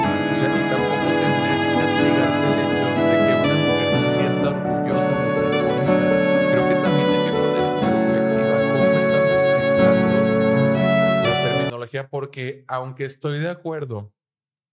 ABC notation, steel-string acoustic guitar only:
X:1
M:4/4
L:1/8
Q:1/4=62
K:Emix
V:1 name="Steel-string acoustic guitar"
[G,B,DE] [B,DE] [G,B,DE]2 [G,B,DE]2 [G,B,DE] [B,DE] | [B,,F,A,DF]2 [F,A,DF]2 [B,,F,A,DF]2 [F,A,DF] [A,DF] | [A,,F,A,CF]2 [F,A,CF]2 [A,,F,A,CF]2 [F,A,CF] [A,F] |]